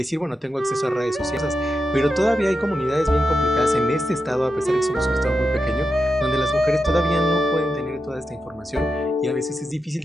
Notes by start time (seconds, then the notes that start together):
0.54 G4
0.87 F#4
1.16 D2 F#3 D5
1.20 D4 F#4
2.11 C5
2.41 A#4
2.71 A4
3.07 D2 A3 D4 F#5
4.23 A4
4.30 G4
4.65 F#4
4.94 C2 C4 D#4 G4 A#4
5.25 C5
5.58 D5
5.92 D#5
6.21 D5
6.53 D#5
6.84 D2 A3 D4 F#4 D5
8.75 D2 A3 D4 F#4 D5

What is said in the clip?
decir, bueno, tengo acceso a redes sociales, pero todavía hay comunidades bien complicadas en este estado, a pesar de que somos un estado muy pequeño, donde las mujeres todavía no pueden tener toda esta información y a veces es difícil